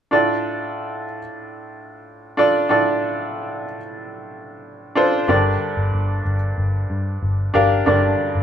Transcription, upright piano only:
0.11 1.05 A2 soft
0.11 1.18 D4 medium
0.11 1.19 F4 medium
0.11 1.19 A4 medium
0.11 1.19 D5 medium
2.37 2.64 D4 medium
2.37 2.65 F4 medium
2.37 2.65 A4 medium
2.37 2.65 D5 medium
2.69 3.63 A2 medium
2.69 3.76 D4 medium
2.69 3.77 F4 medium
2.69 3.77 A4 medium
2.69 3.77 D5 medium
4.95 5.23 D4 medium
4.95 5.23 F4 medium
4.95 5.23 A4 medium
4.95 5.24 C5 medium
5.28 6.22 G2 medium
5.28 6.22 D3 medium
5.28 6.35 D4 medium
5.28 6.35 G4 medium
5.28 6.36 A#4 medium
5.28 6.36 D5 medium
7.54 7.81 D4 medium
7.54 7.81 G4 medium
7.54 7.81 A#4 medium
7.54 7.82 F5 medium
7.86 8.42 G2 medium
7.86 8.42 D3 medium
7.86 8.42 D4 medium
7.86 8.42 G4 medium
7.86 8.42 A#4 medium
7.86 8.42 D5 medium

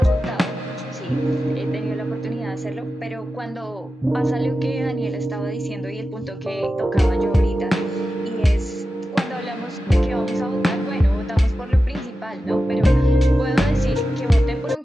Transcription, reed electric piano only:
0.00 1.07 C3 medium
0.00 1.09 A#3 medium
0.00 1.08 C4 medium
0.00 1.10 D#4 medium
0.00 1.14 A4 medium
0.00 1.15 A#4 medium
1.09 3.99 C3 medium
1.09 4.01 C4 medium
1.13 4.02 D4 medium
1.13 4.03 D#4 medium
1.18 4.04 A#4 medium
4.02 6.19 C3 medium
4.02 6.20 C4 medium
4.07 6.21 D4 medium
4.07 6.23 D#4 medium
4.11 6.24 A#4 medium
6.46 6.61 G4 soft
6.46 6.61 D5 medium
6.63 6.82 G4 medium
6.63 6.82 C5 medium
6.83 6.98 F4 soft
6.83 7.02 A#4 medium
6.94 9.85 G3 medium
6.94 9.86 D4 medium
6.99 9.87 F4 medium
6.99 9.88 A4 medium
7.04 9.89 A#4 medium
9.87 12.41 G3 medium
9.87 12.42 D4 medium
9.91 12.43 F4 medium
9.91 12.44 A4 medium
9.96 12.45 C5 medium
12.46 12.83 G3 medium
12.46 12.83 D4 soft
12.46 12.84 F4 soft
12.46 12.85 A4 medium
12.50 12.85 C5 medium
12.80 14.76 C3 medium
12.80 14.76 C4 medium
12.85 14.76 D4 medium
12.85 14.76 D#4 medium
12.89 14.76 A#4 medium

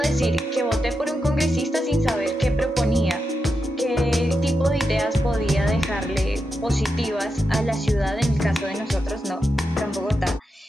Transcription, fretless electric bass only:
0.03 0.19 C#2 medium
0.22 0.35 E2 loud
1.24 1.37 C#2 medium
1.40 1.55 E2 loud
1.92 2.05 G#1 loud
2.42 2.57 C#2 medium
2.76 2.91 C#2 medium
2.94 3.08 E2 medium
3.97 4.10 C#2 medium
4.13 4.66 E2 loud
4.65 4.78 G#1 medium
4.81 4.96 G#1 medium
5.15 5.30 C#2 loud
5.49 5.64 C#2 medium
5.67 5.81 E2 loud
6.69 6.83 C#2 medium
6.85 7.00 E2 medium
7.37 7.51 G#1 loud
7.88 8.03 C#2 loud
8.21 8.37 C#2 medium
8.39 8.53 E2 medium
9.42 9.55 C#2 medium
9.58 9.73 E2 loud
10.10 10.24 G#1 loud

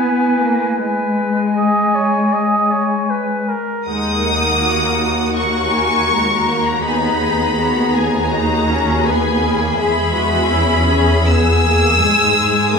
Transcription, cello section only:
0.00 0.41 B3 medium
0.41 0.80 A#3 medium
0.79 3.49 G#3 soft
3.86 6.79 D#2 soft
6.83 9.74 D#2 soft
9.79 12.01 E2 soft
12.01 12.74 G#2 soft
12.74 12.78 F#2 soft

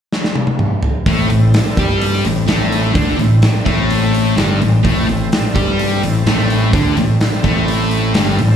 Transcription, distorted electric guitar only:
1.07 1.28 A2 medium
1.07 1.30 A3 loud
1.29 1.49 A2 medium
1.78 2.24 G3 medium
1.78 2.25 G4 medium
2.24 2.43 A2 medium
2.47 2.94 A2 medium
2.47 2.94 A3 loud
2.95 3.18 D3 medium
2.95 3.18 D4 loud
3.18 3.38 A2 medium
3.65 4.36 A2 medium
3.65 4.36 A3 loud
4.36 4.59 G2 medium
4.36 4.60 G3 medium
4.59 4.79 A2 medium
4.83 5.06 A2 loud
4.83 5.07 A3 loud
5.07 5.27 A2 medium
5.54 6.01 G3 medium
5.54 6.02 G4 medium
6.03 6.22 A2 medium
6.26 6.72 A2 medium
6.26 6.73 A3 loud
6.73 6.96 D3 loud
6.73 6.96 D4 loud
6.97 7.16 A2 medium
7.43 8.14 A2 medium
7.43 8.14 A3 loud
8.14 8.37 G2 medium
8.14 8.38 G3 medium
8.38 8.56 A2 medium

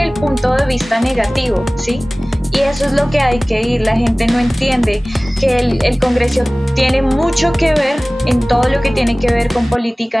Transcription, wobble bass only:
0.00 0.79 F1 loud
1.24 1.66 G#1 loud
1.67 2.53 F1 loud
2.54 3.40 D#1 loud
3.41 4.27 F1 medium
4.28 5.14 D#1 loud
5.15 6.01 F#1 medium
6.02 6.88 C#2 loud
6.89 7.75 F#1 loud
8.19 8.61 A#1 loud
8.63 9.48 F#1 loud
9.50 9.76 C#2 loud

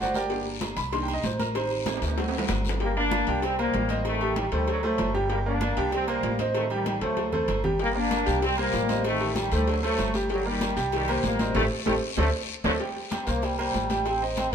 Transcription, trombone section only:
2.82 2.96 G3 medium
2.82 2.96 A#3 loud
2.97 3.40 A#3 medium
2.97 3.40 D4 loud
3.44 3.59 G3 medium
3.44 3.59 C4 loud
3.59 4.03 G3 medium
3.59 4.02 A#3 loud
4.06 4.35 D#3 medium
4.06 4.34 A3 loud
4.38 4.45 D#3 medium
4.38 4.44 G3 medium
4.53 4.67 D#3 medium
4.53 4.67 G3 medium
4.69 4.83 D3 medium
4.69 4.83 F#3 loud
4.85 5.15 F#3 medium
4.85 5.15 A3 medium
5.31 5.38 G3 medium
5.31 5.38 A#3 medium
5.46 5.90 A#3 medium
5.46 5.90 D4 loud
5.94 6.08 G3 medium
5.94 6.08 C4 loud
6.09 6.40 G3 medium
6.09 6.40 A#3 medium
6.56 6.63 D#3 medium
6.56 6.63 A3 medium
6.72 7.00 D#3 medium
6.72 7.00 G3 medium
7.04 7.36 F#3 medium
7.04 7.36 A3 medium
7.81 7.95 G3 medium
7.81 7.95 A#3 loud
7.96 8.43 A#3 medium
7.96 8.43 D4 loud
8.43 8.58 G3 medium
8.43 8.57 C4 loud
8.59 9.03 G3 medium
8.59 9.02 A#3 loud
9.06 9.35 D#3 medium
9.06 9.34 A3 loud
9.37 9.52 D#3 medium
9.37 9.52 G3 medium
9.53 9.67 D#3 medium
9.53 9.67 G3 loud
9.68 9.83 D3 medium
9.68 9.82 F#3 loud
9.84 10.13 F#3 medium
9.84 10.13 A3 medium
10.31 10.46 D3 medium
10.31 10.45 F#3 medium
10.47 10.76 D#3 medium
10.47 10.76 G3 loud
10.95 11.23 D#3 medium
10.95 11.23 G3 loud
11.26 11.54 G3 medium
11.26 11.54 A#3 loud
11.56 11.63 D#3 loud
11.56 11.63 G3 medium
11.56 11.63 A3 loud
11.87 11.95 D#3 loud
11.87 11.95 G3 loud
11.87 11.95 A3 medium
12.18 12.26 D3 loud
12.18 12.26 F#3 medium
12.18 12.26 A3 loud
12.64 12.72 D3 loud
12.64 12.72 F#3 loud
12.64 12.72 A3 loud

